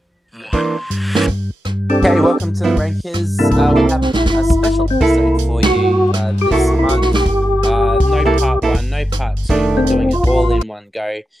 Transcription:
0.53 E3 A#3 D4, kick, open hi-hat
0.90 G2, closed hi-hat
1.15 E3 A#3 C#4, snare, open hi-hat
1.28 kick, open hi-hat
1.65 G2, cross-stick, closed hi-hat
1.89 C4 D4 G4 A4, open hi-hat
2.02 kick, open hi-hat
2.40 G2, closed hi-hat
2.64 F3 B3 E4, open hi-hat
2.77 kick, open hi-hat
3.14 G2, cross-stick, closed hi-hat
3.39 C3 A#3 D4 E4 A4
3.51 C2, kick, open hi-hat
3.76 A#3 C4 E4 A4
3.89 closed hi-hat
4.01 snare
4.13 A#1 E4, snare, open hi-hat
4.26 G1, kick, snare, open hi-hat
4.30 E4
4.50 kick
4.63 cross-stick, closed hi-hat
4.88 C4, open hi-hat
5.01 C2 A#3 E4 A4, kick, open hi-hat
5.39 closed hi-hat
5.63 F#4, snare, ride
5.76 G2
6.14 cross-stick, closed hi-hat
6.38 G4, open hi-hat
6.51 C2 A#3 E4 F#4 A4, kick, open hi-hat
6.79 E4
6.89 B1 F#4, closed hi-hat
7.01 snare
7.13 G4, snare, open hi-hat
7.26 G1, kick, open hi-hat
7.63 cross-stick, closed hi-hat
8.00 C2, kick, open hi-hat
8.25 A#3 E4 A4
8.38 closed hi-hat
8.62 A#1 A#3 E4 A4, open hi-hat
8.74 G1, kick, open hi-hat
9.12 cross-stick, closed hi-hat
9.37 open hi-hat
9.49 F1 D#3 A3 D4, kick, open hi-hat
9.77 C4
9.87 closed hi-hat
10.11 F4, open hi-hat
10.24 A1 F4, kick, open hi-hat

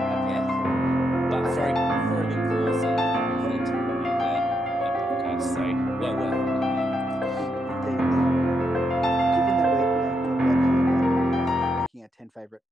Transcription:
Already playing: G2 G5 C6
0.00 C4 E5
0.16 G5
0.33 E5
0.49 C6
0.64 F1
0.82 C2
0.97 C4
1.13 F4
1.29 A4
1.45 C5
1.59 F5
1.76 A5
1.90 A1
2.04 A2
2.21 C4
2.35 F4
2.50 A4
2.67 C5
2.82 F5
2.98 A5
3.14 A#1
3.29 F2
3.44 C#4
3.60 F4
3.74 G4
3.89 C#5
4.05 F5
4.20 G5
4.35 F5
4.51 G5
4.66 F5
4.81 C#5
4.95 G4
5.10 C#4
5.25 F2
5.40 C#4
5.55 C2
5.70 G2
5.87 C4
6.01 E4
6.18 G4
6.32 C5
6.47 E5
6.62 G5
6.77 E5
6.93 G5
7.07 E5
7.22 C5
7.37 G4
7.53 C4
7.69 G2
7.83 C4
7.99 F1 F2
8.14 C3
8.29 C4
8.43 F4
8.60 A4
8.75 C5
8.90 F5
9.03 A5
9.19 F5
9.33 A5
9.47 F5
9.64 C5
9.79 A4
9.96 C4
10.10 C3
10.24 C4
10.39 F1 F2
10.55 F3
10.71 G3
10.87 G4
11.02 A#4
11.17 G4
11.33 G5
11.47 A#5
11.62 G5
11.78 A#5

